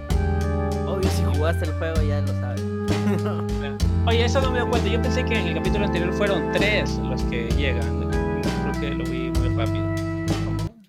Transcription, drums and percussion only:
0.10 kick, ride
0.41 ride
0.71 ride
1.02 snare, ride
1.34 ride
1.64 ride
1.95 kick, ride
2.27 ride
2.57 ride
2.88 snare, ride
3.18 ride
3.49 kick, snare, ride
3.80 kick, ride
4.11 ride
4.42 kick, ride
4.73 snare, ride
5.04 ride
5.35 snare, ride
5.64 kick, ride
5.96 ride
6.26 ride
6.57 snare, ride
6.88 ride
7.19 kick, ride
7.50 kick, ride
7.82 ride
8.12 kick, ride
8.43 snare, ride
8.73 ride
9.05 ride
9.35 kick, ride
9.66 ride
9.97 ride
10.28 snare, ride
10.59 ride

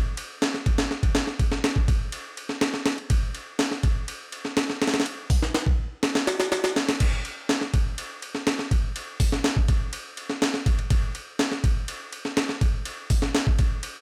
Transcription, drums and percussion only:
0.17 ride
0.42 snare, ride
0.54 snare
0.66 kick, ride
0.78 snare, ride
0.91 snare
1.03 kick, ride
1.15 snare, ride
1.27 snare
1.39 kick, ride
1.52 snare
1.64 snare, ride
1.76 kick
1.88 kick, ride
2.12 ride
2.37 ride
2.49 snare
2.61 snare, ride
2.74 snare
2.86 snare, ride
2.98 ride
3.10 kick, ride
3.35 ride
3.59 snare, ride
3.71 snare
3.83 kick, ride
4.08 ride
4.32 ride
4.45 snare
4.57 snare, ride
4.70 snare
4.82 snare, ride
4.87 snare, ride
4.94 snare, ride
5.00 snare, ride
5.06 ride
5.30 kick, open hi-hat
5.42 snare
5.54 snare, ride
5.66 kick
6.03 snare, ride
6.15 snare, ride
6.27 snare, ride
6.40 snare, ride
6.52 snare, ride
6.64 snare, ride
6.76 snare, ride
6.89 snare, ride
7.00 kick, crash, ride
7.25 ride
7.49 snare, ride
7.61 snare
7.74 kick, ride
7.98 ride
8.22 ride
8.35 snare
8.47 snare, ride
8.59 snare
8.71 kick, ride
8.96 ride
9.20 kick, open hi-hat
9.32 snare
9.44 snare, ride
9.56 kick
9.68 kick, ride
9.93 ride
10.17 ride
10.30 snare
10.42 snare, ride
10.54 snare
10.66 kick, ride
10.79 ride
10.90 kick, ride
11.15 ride
11.39 snare, ride
11.52 snare
11.64 kick, ride
11.88 ride
12.13 ride
12.25 snare
12.37 snare, ride
12.49 snare
12.61 kick, ride
12.85 ride
13.10 kick, open hi-hat
13.22 snare
13.35 snare, ride
13.47 kick
13.59 kick, ride
13.83 ride

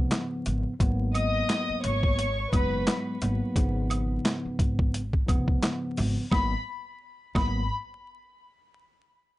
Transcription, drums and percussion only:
0.11 snare, clap, closed hi-hat, shaker
0.46 closed hi-hat, shaker
0.80 kick, closed hi-hat, shaker
1.15 closed hi-hat, high woodblock, shaker
1.49 snare, clap, closed hi-hat, shaker
1.84 closed hi-hat, shaker
2.03 kick
2.19 closed hi-hat, shaker
2.53 kick, closed hi-hat, high woodblock, shaker
2.87 snare, clap, closed hi-hat, shaker
3.21 closed hi-hat, shaker
3.56 kick, closed hi-hat, shaker
3.90 closed hi-hat, high woodblock, shaker
4.25 snare, clap, closed hi-hat, shaker
4.59 kick, closed hi-hat, shaker
4.79 kick
4.94 closed hi-hat, shaker
5.13 kick
5.28 kick, closed hi-hat, high woodblock, shaker
5.48 kick
5.62 snare, clap, closed hi-hat, shaker
5.97 open hi-hat, shaker
6.31 kick, snare, high woodblock
7.35 kick, snare, high woodblock

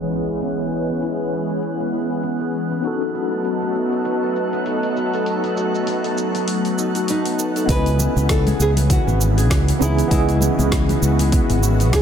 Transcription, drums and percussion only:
0.12 cabasa
0.29 open hi-hat, cabasa
0.42 open hi-hat, cabasa
0.59 open hi-hat, cabasa
0.72 cabasa
0.90 cabasa
1.02 open hi-hat, cabasa
1.20 open hi-hat, cabasa
1.33 cabasa
1.50 open hi-hat, cabasa
1.63 open hi-hat, cabasa
1.80 open hi-hat, cabasa
1.94 cabasa
2.10 open hi-hat, cabasa
2.23 open hi-hat, cabasa
2.41 open hi-hat, cabasa
2.54 cabasa
2.71 open hi-hat, cabasa
2.84 open hi-hat, cabasa
3.01 open hi-hat, cabasa
3.15 cabasa
3.32 cabasa
3.45 open hi-hat, cabasa
3.62 open hi-hat, cabasa
3.75 cabasa
3.92 open hi-hat, cabasa
4.05 open hi-hat, cabasa
4.23 cabasa
4.36 cabasa
4.53 open hi-hat, cabasa
4.66 open hi-hat, cabasa
4.83 open hi-hat, cabasa
4.97 cabasa
5.14 open hi-hat, cabasa
5.26 open hi-hat, cabasa
5.44 open hi-hat, cabasa
5.57 cabasa
5.75 cabasa
5.87 open hi-hat, cabasa
6.04 open hi-hat, cabasa
6.18 cabasa
6.35 open hi-hat, cabasa
6.48 open hi-hat, cabasa
6.65 open hi-hat, cabasa
6.78 cabasa
6.95 open hi-hat, cabasa
7.08 open hi-hat, cabasa
7.26 open hi-hat, cabasa
7.39 cabasa
7.56 open hi-hat, cabasa
7.69 kick, open hi-hat, cabasa
7.86 open hi-hat, cabasa
8.00 low conga, cabasa
8.17 high conga, cabasa
8.29 kick, snare, open hi-hat, cabasa
8.47 open hi-hat, low conga, cabasa
8.60 cabasa
8.77 open hi-hat, low conga, cabasa
8.90 kick, open hi-hat, cabasa
9.08 high conga, cabasa
9.21 cabasa
9.38 open hi-hat, cabasa
9.50 kick, snare, open hi-hat, cabasa
9.68 open hi-hat, cabasa
9.81 high conga, cabasa
9.98 open hi-hat, cabasa
10.11 kick, open hi-hat, cabasa
10.29 open hi-hat, cabasa
10.41 low conga, cabasa
10.59 high conga, cabasa
10.72 kick, snare, open hi-hat, cabasa
10.89 open hi-hat, low conga, cabasa
11.03 cabasa
11.19 open hi-hat, low conga, cabasa
11.32 kick, open hi-hat, cabasa
11.50 open hi-hat, high conga, cabasa
11.63 cabasa
11.80 open hi-hat, cabasa
11.93 kick, snare, open hi-hat, cabasa

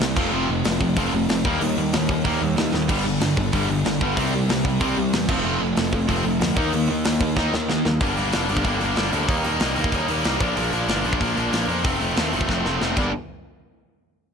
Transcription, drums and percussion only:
0.01 snare, open hi-hat
0.17 kick, crash
0.65 snare, open hi-hat
0.81 kick
0.96 kick, open hi-hat
1.29 snare, open hi-hat
1.45 kick
1.61 open hi-hat
1.93 snare, open hi-hat
2.09 kick
2.25 kick, open hi-hat
2.57 snare, open hi-hat
2.74 snare
2.89 kick, open hi-hat, crash
3.21 snare, open hi-hat
3.37 kick
3.53 kick, open hi-hat
3.85 snare, open hi-hat
4.01 kick
4.17 kick, open hi-hat
4.49 snare, open hi-hat
4.65 kick
4.81 kick, open hi-hat
5.13 snare, open hi-hat
5.29 kick, crash
5.76 snare, open hi-hat
5.93 kick
6.09 kick, open hi-hat
6.41 snare, open hi-hat
6.57 kick
6.73 open hi-hat
7.05 snare, open hi-hat
7.21 kick
7.37 kick, snare
7.54 snare
7.70 snare
7.85 snare
8.01 kick, open hi-hat
8.17 open hi-hat
8.33 snare, open hi-hat
8.49 open hi-hat
8.57 kick
8.65 kick, open hi-hat
8.81 open hi-hat
8.96 snare, open hi-hat
9.13 open hi-hat
9.28 kick, open hi-hat
9.44 open hi-hat
9.60 snare, open hi-hat
9.76 open hi-hat
9.84 kick
9.92 kick, open hi-hat
10.08 open hi-hat
10.24 snare, open hi-hat
10.40 kick, open hi-hat
10.57 open hi-hat
10.73 open hi-hat
10.89 snare, open hi-hat
11.05 open hi-hat
11.13 kick
11.21 kick, open hi-hat
11.37 open hi-hat
11.53 snare, open hi-hat
11.69 open hi-hat
11.84 kick, open hi-hat
12.01 open hi-hat
12.17 snare, open hi-hat
12.33 open hi-hat
12.41 kick
12.49 kick, snare
12.66 snare
12.82 snare
12.97 kick, crash

